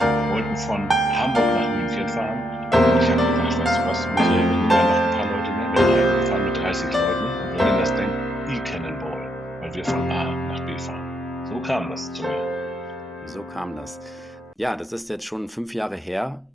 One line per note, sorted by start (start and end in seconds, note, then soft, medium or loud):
0.00 1.35 D2 medium
0.00 0.89 A#4 medium
0.00 0.89 D5 medium
0.00 0.93 F5 loud
0.90 1.37 G5 loud
1.35 2.69 A#3 medium
1.35 2.69 D4 medium
1.35 2.70 F4 medium
1.35 1.79 A#4 medium
1.35 1.79 D5 medium
1.35 1.82 F5 loud
2.72 4.16 E1 medium
2.72 4.17 E2 medium
2.72 4.17 A#3 medium
2.72 4.17 C4 medium
2.72 4.17 G4 medium
2.72 3.17 A#4 medium
2.72 3.17 C5 loud
2.72 3.20 E5 loud
3.18 3.68 D5 loud
3.66 4.19 F5 loud
4.17 5.74 F2 medium
4.17 5.74 A3 medium
4.17 5.75 C4 medium
4.17 5.75 F4 medium
4.17 4.71 G5 loud
4.70 5.74 C5 medium
4.70 5.74 F5 loud
4.70 5.78 A5 loud
5.76 7.57 C2 medium
5.76 7.57 A#3 medium
5.76 7.58 C4 medium
5.76 6.93 F4 medium
5.76 6.92 G4 medium
5.76 6.96 C5 loud
6.94 7.60 D5 loud
7.58 9.83 C2 medium
7.58 9.83 A#3 medium
7.58 9.83 C4 medium
7.58 9.84 D4 soft
7.58 9.83 A#4 medium
7.58 9.83 C5 medium
7.58 9.86 E5 loud
9.85 14.17 F2 medium
9.85 14.17 C3 medium
9.85 12.24 F5 medium
12.22 14.53 A4 medium
12.22 14.53 C5 medium
12.22 14.53 F5 soft